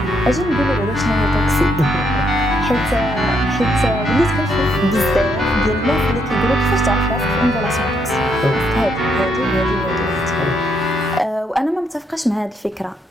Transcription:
0.04 A1 A2 F#4
0.49 G1 G2 E4
0.93 F#1 F#2 D4
1.81 G1 G2 B3 G5
2.03 C4
2.26 D4 F#5
2.49 E4
2.72 A1 A2 D4 E5
2.94 C4
3.15 B1 B2 D4 D5
3.38 B3
3.60 A1 A2 C4 G5
4.04 G1 G2 D4 E5
4.27 E4
4.48 F#1 F#2 F#4 D5
4.72 G4
4.93 E1 E2 F#4 C5
5.16 E4
5.38 D1 D2 D4 B4
5.83 F#1 F#2 C4 A4
6.29 G1 G2 B3 G4
7.18 E2 E3 G3 B4
7.63 D2 D3 A3
7.85 B3
8.08 C2 C3 C4 A4
8.30 E4
8.51 A1 A2 D4
8.73 C4
8.95 D#2 D#3 B3 F#4
9.40 B1 B2 D#4
9.63 E4
9.86 E2 E3 G4
10.32 F#4
10.55 E4
10.78 D4

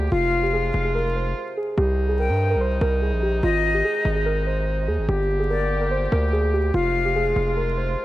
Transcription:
Already playing: D3 G3 A#3 G4
0.12 F1 C3 F3 G#3 F4 F5
0.43 G4
0.53 G#4
0.74 F1
0.85 G#4
0.95 A#4
1.16 C5
1.57 G#4
1.77 C2 D#3 G3 D#4 G4
2.09 G#4
2.19 A#4 G5
2.29 G2
2.51 A#4
2.55 C2
2.61 C5
2.81 C2 A#4
3.02 G#4
3.12 A#1
3.23 G4
3.43 G#1 G#3 F4 D#5
3.74 G4
3.85 G#4
4.05 G#1
4.16 G#4
4.26 A#4
4.47 C5
4.88 D#2 G#4
4.98 G#1
5.08 G1 D3 G3 A#3 G4
5.40 G#4
5.50 A#4 D5
5.81 A#4
5.91 C5
6.12 D2 A#4
6.33 G#4
6.54 G4
6.74 F1 C3 F3 G#3 F4 F5
7.05 G4
7.16 G#4
7.36 F1
7.47 G#4
7.57 A#4
7.77 C5

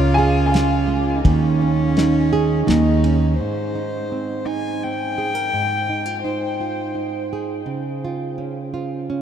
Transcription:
Already playing: C#2 C#3 C#4 F4 A#4 C#5
0.14 G#4 G#5
0.18 F5
0.46 G#5
0.51 F4 F5, snare, ride
0.87 G#3
1.16 D#4
1.24 D#2 D#3 C#4, kick, ride
1.62 C#4
1.97 D#4, snare, ride
2.33 G#4
2.67 D#2 D#3 D#4, snare, ride
3.04 C#4, ride
3.39 G#2 C5
3.75 D#4
4.12 C4
4.46 D#4 G#5
4.83 C4 G5
5.18 G#4
5.35 A#4
5.53 G#2
5.89 D#4
6.06 F4
6.24 D#4 C5
6.60 F4
6.95 D#4
7.33 G#4
7.66 C#3
8.05 F4
8.38 C#4
8.74 F4
9.10 C#4

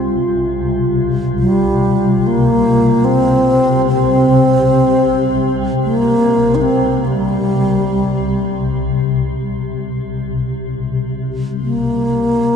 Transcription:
Already playing: C2 C3 F4
1.39 G3
2.27 A#3
3.04 C4
3.86 C4
5.83 A#3
6.55 D#4
6.62 C4
7.05 G3 A#3
10.15 C2 C3
11.62 A#3

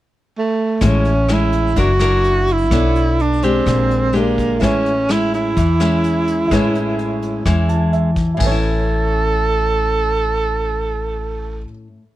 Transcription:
0.38 A3
0.81 A1 A2 G#3 C#4 E4, kick, cross-stick, closed hi-hat
0.85 C#4
1.05 closed hi-hat
1.29 G#3 C#4 E4, cross-stick, closed hi-hat
1.33 E4
1.53 closed hi-hat
1.76 F#1 F#3 D4 E4 F#4 A#4, kick, closed hi-hat
2.00 D4 E4 A#4, cross-stick, closed hi-hat
2.24 closed hi-hat
2.48 closed hi-hat
2.52 E4
2.71 B1 B3 D4 A4 C#5, kick, cross-stick, closed hi-hat
2.95 closed hi-hat
3.19 D4, closed hi-hat
3.43 G#3 C4 D4 G4, closed hi-hat
3.66 A#1 A#2, kick, cross-stick, closed hi-hat
3.91 closed hi-hat
4.13 G#3 D4 G4, closed hi-hat
4.17 A#3
4.38 kick, closed hi-hat
4.59 A1 A2 G#3 C#4 E4 G#4, kick, cross-stick, closed hi-hat
4.63 C#4 B4 C#5
4.86 closed hi-hat
5.09 G#3 C#4 E4, cross-stick, closed hi-hat
5.34 E4, closed hi-hat
5.56 E2 E3, kick, closed hi-hat
5.80 G#3 C#4 E4, cross-stick, closed hi-hat
6.04 closed hi-hat
6.28 closed hi-hat
6.48 A1 A2 G#3 C#4 E4 G#4, kick
6.52 E4 B4 C#5, cross-stick, closed hi-hat
6.75 closed hi-hat
6.99 closed hi-hat
7.22 closed hi-hat
7.46 E2 E3 G#3 C#4 E4, kick, cross-stick, closed hi-hat
7.69 A5, closed hi-hat
7.93 E5, closed hi-hat
8.16 kick, closed hi-hat
8.34 A2 E4
8.39 A1 A4 B4 G#5, kick, crash
8.46 C#4 C#5
8.51 E4

